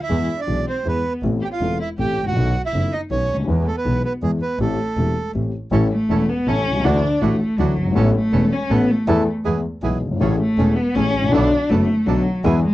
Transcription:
0.01 E4 E5
0.09 E2 E3 G#3 B3 G#4
0.40 D4 D5
0.47 B1 B2 E3 G#3 B3 G#4
0.67 C4 C5
0.85 E2 E3 G#3 B3 G#4 B4
1.23 A1 A2 E3 A3 C4 A4
1.42 G4 G5
1.51 F4 F5
1.61 E1 E2 E3 A3 C4 A4
1.80 E4 E5
1.98 A1 A2 E3 A3 C4 G4 A4 G5
2.17 A1
2.23 G#1
2.27 A1 F#4 F#5
2.31 A#1
2.36 B1 B2 D#3 A3 B3 F#4
2.65 E4 E5
2.73 F#1 F#2 D#3 A3 B3 F#4
2.92 D#4 D#5
3.10 B1 B2 D#3 A3 B3 C#4 F#4 C#5
3.29 D2
3.35 C#2
3.40 D2
3.44 D#2 E2 E3 G#3 B3
3.48 G#4
3.66 A3 A4
3.75 B3 B4
3.85 B1 B2 E3 G#3 B3 G#4
4.05 B3 B4
4.22 E2 E3 G#3 B3 G#4
4.42 B3 B4
4.59 A1 A2 E3 A3 C4 G4 A4
4.97 E1 E2 E3 A3 C4 G4
5.35 A1 A2 E3 A3 C4 G4
5.71 A1 A2 E3 A3 C#4 E4 A4
5.92 A3
6.09 E1 E2 E3 A3 C#4 E4 A4
6.29 B3
6.47 A1 A2 E3 A3 C#4 E4 A4
6.66 C2
6.71 B1 C2
6.80 C#2 D4
6.84 D2 D3 E3 A3 D4 E4 F#4
7.21 A1 A2 E3 A3 D4 E4 F#4
7.59 D2 D3 E3 F#3 A3 D4 E4 F#4
7.77 G1
7.82 F#1
7.87 G1
7.91 G#1 E3 B3 C#4
7.95 A1 A2 B3 A4
8.15 A3
8.32 E1 E2 E3 B3 C#4 A4
8.52 C#4
8.69 A1 A2 E3 B3 C#4 A4
8.91 A3
9.07 E2 E3 A3 B3 E4 A4
9.45 E2 E3 G#3 B3 E4 G#4
9.83 B1 B2 E3 G#3 B3 E4 G#4
10.02 G1
10.06 F#1
10.12 G1
10.16 G#1 A3
10.20 A1 A2 E3 A3 C#4 G#4
10.40 A3
10.58 E1 E2 E3 A3 C#4 G#4
10.75 B3
10.95 A1 A2 E3 A3 C#4 G#4
11.15 G#1 A1
11.24 A1
11.28 A#1 B1 D3 D4
11.32 B1 B2 A3 B3 D4 F#4 A4
11.70 F#1 F#2 D3 A3 B3 D4 F#4 A4
12.06 B1 B2 D3 F#3 A3 B3 D4 F#4 A4
12.44 E2 E3 G#3 B3 E4 G#4
12.62 G#3

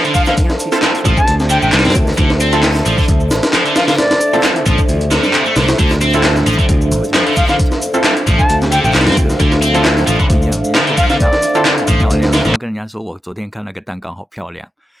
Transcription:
Already playing: D4 A4 C5 E5 A5
0.04 D3, closed hi-hat, shaker
0.14 F3 F5, kick, closed hi-hat, shaker
0.27 D3 F5, snare, shaker
0.37 kick, closed hi-hat, shaker
0.49 snare, shaker
0.59 closed hi-hat, shaker
0.72 C4 E4 F4 A4, shaker
0.82 G3, snare, clap, closed hi-hat, shaker
0.95 closed hi-hat, shaker
1.05 A1 F3, kick, closed hi-hat, shaker
1.17 A5, kick, shaker
1.27 D2, closed hi-hat, shaker
1.40 snare, shaker
1.50 D3 G5, closed hi-hat, shaker
1.62 A1 C3 G5, shaker
1.72 C2 G3, snare, clap, closed hi-hat, shaker
1.79 snare, closed hi-hat
1.85 G2 C4, snare, closed hi-hat, shaker
1.90 snare, closed hi-hat
1.95 D2, kick, closed hi-hat, shaker
2.07 snare, shaker
2.17 D2 D3, kick, closed hi-hat, shaker
2.30 snare, shaker
2.40 C4, closed hi-hat, shaker
2.52 D3 C4 E4 F4 A4, closed hi-hat, shaker
2.63 snare, clap, closed hi-hat, shaker
2.75 snare, shaker
2.86 A1 F3, closed hi-hat, shaker
2.98 D3, kick, shaker
3.08 D2, kick, closed hi-hat, shaker
3.20 shaker
3.31 A1, snare, closed hi-hat, shaker
3.43 snare, closed hi-hat, shaker
3.53 F3, snare, clap, closed hi-hat, shaker
3.65 D3, closed hi-hat, shaker
3.76 F3 F5, snare, closed hi-hat, shaker
3.87 D3 F5, snare, closed hi-hat, shaker
3.98 D5, snare, closed hi-hat, shaker
4.11 snare, closed hi-hat, shaker
4.21 closed hi-hat, shaker
4.33 C4 E4 F4 A4, shaker
4.43 G3, snare, clap, closed hi-hat, shaker
4.56 closed hi-hat, shaker
4.66 A1 F3, kick, closed hi-hat, shaker
4.78 kick, shaker
4.89 D2, closed hi-hat, shaker
5.01 closed hi-hat, shaker
5.11 C3, snare, closed hi-hat, shaker
5.23 G3, snare, shaker
5.34 C3, clap, closed hi-hat, shaker
5.46 A3, shaker
5.56 C2 D3, snare, closed hi-hat, shaker
5.68 snare, closed hi-hat, shaker
5.79 D2 D3 F5, kick, closed hi-hat, shaker
5.91 snare, shaker
6.01 C4, closed hi-hat, shaker
6.13 D3 C4 E4 F4 A4, closed hi-hat, shaker
6.24 snare, clap, closed hi-hat, shaker
6.36 snare, shaker
6.46 A1 F3, closed hi-hat, shaker
6.59 D3, kick, shaker
6.69 D2, kick, closed hi-hat, shaker
6.81 shaker
6.91 A1, closed hi-hat, shaker
7.04 shaker
7.14 F3, snare, clap, closed hi-hat, shaker
7.26 D3, closed hi-hat, shaker
7.36 F3 F5, kick, closed hi-hat, shaker
7.49 D3 F5, snare, shaker
7.59 kick, closed hi-hat, shaker
7.71 snare, shaker
7.82 closed hi-hat, shaker
7.94 C4 E4 F4 A4, shaker
8.04 G3, snare, clap, closed hi-hat, shaker
8.17 closed hi-hat, shaker
8.27 A1 F3, kick, closed hi-hat, shaker
8.39 A5, kick, shaker
8.49 D2, closed hi-hat, shaker
8.62 snare, shaker
8.72 D3 G5, closed hi-hat, shaker
8.84 A1 C3 G5, shaker
8.94 C2 G3, snare, clap, closed hi-hat, shaker
9.01 snare, closed hi-hat
9.06 G2 C4, snare, closed hi-hat, shaker
9.12 snare, closed hi-hat
9.17 D2, kick, closed hi-hat, shaker
9.30 snare, shaker
9.40 D2 D3, kick, closed hi-hat, shaker
9.52 snare, shaker
9.62 C4, closed hi-hat, shaker
9.74 D3 C4 E4 F4 A4, closed hi-hat, shaker
9.85 snare, clap, closed hi-hat, shaker
9.97 snare, shaker
10.07 A1 F3, closed hi-hat, shaker
10.19 D3, kick, shaker
10.30 D2, kick, closed hi-hat, shaker
10.42 shaker
10.52 A1, closed hi-hat, shaker
10.64 shaker
10.75 F3, snare, clap, closed hi-hat, shaker
10.87 D3, closed hi-hat, shaker
10.97 F3 F5, kick, closed hi-hat, shaker
11.10 D3 F5, snare, shaker
11.20 D5, kick, closed hi-hat, shaker
11.33 snare, shaker
11.42 closed hi-hat, shaker
11.55 C4 E4 F4 A4, shaker
11.65 G3, snare, clap, closed hi-hat, shaker
11.78 closed hi-hat, shaker
11.87 A1 F3, kick, closed hi-hat, shaker
12.00 kick, shaker
12.10 D2, closed hi-hat, shaker
12.22 snare, shaker
12.33 D3, snare, closed hi-hat, shaker
12.45 A1 D3, snare, shaker

